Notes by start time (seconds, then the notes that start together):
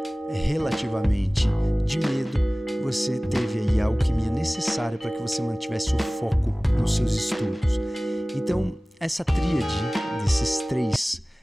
Already playing: D#4 A#4 C#5 G5
0.05 closed hi-hat
0.59 C#2 D#4 A#4 C#5 G5
0.71 snare, clap, closed hi-hat
1.04 G1, kick
1.37 G#1 G#3 D#4 F#4 B4, kick, closed hi-hat
1.90 G#3 D#4 F#4 B4
2.02 snare, clap, closed hi-hat
2.25 snare
2.34 G#3 D#4 F#4 B4, kick
2.67 G#3 D#4 F#4 B4, closed hi-hat
3.23 F#1
3.33 G#3 D#4 F#4 B4, snare, clap, closed hi-hat
3.68 C#2 G#3 D#4 F#4 B4, kick
3.99 D#2 D#4 A#4 C#5 G5, kick, closed hi-hat
4.55 D#4 A#4 C#5 G5
4.65 snare, clap, closed hi-hat
5.00 D#4 A#4 C#5 G5
5.32 closed hi-hat
5.87 C#2 D#4 A#4 C#5 G5
5.99 snare, clap, closed hi-hat
6.32 G1, kick
6.65 G#1 G#3 D#4 F#4 B4, kick, closed hi-hat
6.97 closed hi-hat
7.18 G#3 D#4 F#4 B4
7.29 snare, clap, closed hi-hat
7.53 snare
7.62 G#3 D#4 F#4 B4, kick
7.94 G#3 D#4 F#4 B4, closed hi-hat
8.29 closed hi-hat
8.51 F#1
9.27 D#2 D#4 G4 A#4 C#5 G5, kick, closed hi-hat, crash
9.60 C#4 D#4 G#4 G5, closed hi-hat, shaker
9.83 D#4 A#4 C#5 G5
9.93 A#4, finger snap, snare, clap, closed hi-hat
10.27 D#4 G4 A#4 C#5 G5, kick, shaker
10.60 closed hi-hat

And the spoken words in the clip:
eh, relativamente de medo, você teve aí a alquimia necessária para que você mantivesse o foco nos seus estudos. Então, essa tríade desses três